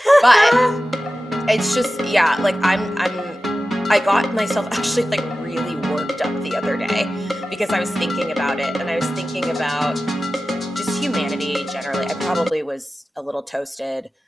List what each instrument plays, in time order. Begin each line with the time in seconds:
0.51 synth pluck D#3 A#3 B3 G#4, high agogo
0.93 synth pluck D#3 A#3 B3 G#4, cross-stick, high agogo
1.06 low woodblock
1.31 synth pluck D#3 A#3 B3 G#4, high agogo
1.58 synth pluck F#3 A#3 C#4 G#4
1.73 high agogo
1.84 cross-stick
1.99 synth pluck F#3 A#3 C#4 G#4, cross-stick
2.26 high agogo
2.38 synth pluck F#3 A#3 C#4 G#4
2.64 synth pluck F#3 G#3 C#4 G#4, high agogo
3.05 cross-stick, high agogo
3.18 low woodblock
3.44 synth pluck F#3 G#3 C#4 G#4, high agogo
3.70 synth pluck F#3 A#3 C#4 G#4
3.85 high agogo
3.97 cross-stick
4.12 synth pluck F#3 A#3 C#4 G#4
4.24 cross-stick
4.39 high agogo
4.50 synth pluck F#3 A#3 C#4 G#4, cross-stick
4.76 synth pluck D#3 A#3 B3 G#4, high agogo
5.18 synth pluck D#3 A#3 B3 G#4, cross-stick, high agogo
5.31 low woodblock
5.56 synth pluck D#3 A#3 B3 G#4, high agogo
5.83 synth pluck F#3 A#3 C#4 G#4
5.98 high agogo
6.09 cross-stick
6.24 synth pluck F#3 A#3 C#4 G#4, cross-stick
6.51 high agogo
6.63 synth pluck F#3 A#3 C#4 G#4
6.88 synth pluck F#3 G#3 C#4 G#4, high agogo
7.30 cross-stick, high agogo
7.43 low woodblock
7.69 synth pluck F#3 G#3 C#4 G#4, high agogo
7.95 synth pluck F#3 A#3 C#4 G#4
8.10 high agogo
8.21 cross-stick
8.36 synth pluck F#3 A#3 C#4 G#4, cross-stick
8.49 cross-stick
8.63 high agogo
8.75 synth pluck F#3 A#3 C#4 G#4, cross-stick
9.01 synth pluck D#3 A#3 B3 G#4, high agogo, shaker
9.16 shaker
9.28 shaker
9.42 synth pluck D#3 A#3 B3 G#4, cross-stick, high agogo, shaker
9.55 low woodblock, shaker
9.69 shaker
9.81 synth pluck D#3 A#3 B3 G#4, high agogo, shaker
9.96 shaker
10.07 synth pluck F#3 A#3 C#4 G#4, shaker
10.22 high agogo, shaker
10.34 cross-stick, shaker
10.48 synth pluck F#3 A#3 C#4 G#4, cross-stick, shaker
10.61 shaker
10.76 high agogo, shaker
10.87 synth pluck F#3 A#3 C#4 G#4, shaker
11.02 shaker
11.14 synth pluck F#3 G#3 C#4 G#4, high agogo, shaker
11.28 shaker
11.40 shaker
11.55 cross-stick, high agogo, shaker
11.67 low woodblock, shaker
11.81 shaker
11.93 synth pluck F#3 G#3 C#4 G#4, high agogo, shaker
12.08 shaker
12.20 synth pluck F#3 A#3 C#4 G#4, shaker
12.35 high agogo, shaker
12.46 cross-stick, shaker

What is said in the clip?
but it's just yeah, like I'm I'm I got myself actually like really worked up the other day because I was thinking about it and I was thinking about just humanity generally. I probably was a little toasted,